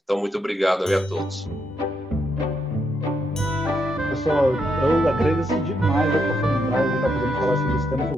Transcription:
0.86 G2, triangle
1.07 B3
1.18 D4 G4 B4
1.28 D4
1.48 D2 G4
1.69 B4
1.79 D4 G4 B4
1.89 D4
2.10 D2 D3
2.31 C4
2.41 D4 F#4 C5
2.51 D4
2.72 A2 F#4
2.93 C5
3.04 D4 F#4 C5
3.14 G2 D4
3.22 B3
3.26 D4
3.31 G4
3.36 G1 E4 B4, triangle
3.66 D4 G4 D5 G5
3.98 D2 D4 C5
4.28 D4 G4 B4 G5
4.41 F#2
4.46 B3
4.50 D#4 B4
4.55 B4
4.59 F#1 D#4 A4
4.89 B3 D#4 E4 B5
5.20 F#1 F#4
5.50 B3 D#4 B5
5.63 G2
5.68 G3
5.72 E4
5.76 B4
5.81 G1 D4 B4
5.96 C5
6.12 G3 E4 B5
6.25 A2
6.30 G3
6.34 E4
6.39 A4
6.43 A1 C4 D5
6.74 G3 E4 C5 A5
6.87 D3
6.92 G3
6.96 D4
7.01 G4
7.05 D2 D4 B4
7.37 G3 D4 G5
7.50 D3
7.55 A3
7.64 F#4
7.68 D2 D4
8.00 A3 D4 E4 F#5

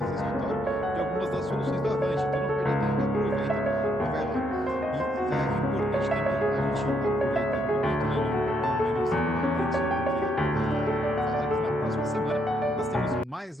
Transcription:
0.00 F#1
0.18 C#2
0.34 C#4
0.50 A4
0.67 C#5
0.83 F#5
0.99 C#5
1.15 A4
1.33 F#1
1.50 C#2
1.67 C#4
1.84 A4
2.02 C#5
2.17 F#5
2.33 C#5
2.49 A4
2.65 C#2
2.81 G#2
2.98 C#4
3.15 G#4
3.32 C#5
3.50 E5
3.66 C#5
3.84 G#4
4.00 D#2
4.18 D#3
4.34 C4
4.51 F#4
4.66 C5
4.82 D#5
5.00 C5
5.17 F#4
5.32 C#2
5.48 G#2
5.63 C#4
5.79 G#4
5.94 C#5
6.11 E5
6.26 C#5
6.41 G#4
6.58 C#2
6.74 G#2
6.88 C#4
7.04 G#4
7.21 C#5
7.36 E5
7.53 C#5
7.69 G#4
7.83 D2
8.01 A2
8.16 A3
8.32 F#4
8.48 A4
8.63 A5
8.79 A4
8.95 F#4
9.12 E2
9.27 E3
9.43 C#4
9.59 G4
9.74 C#5
9.91 G5
10.06 C#5
10.22 G4
10.38 D2
10.55 A2
10.71 D4
10.87 A4
11.03 D5
11.18 F#5
11.34 D5
11.51 A4
11.67 D2
11.82 A2
11.98 D4
12.15 A4
12.30 D5
12.47 F#5
12.62 D5
12.79 A4
12.94 B1
13.11 F#2

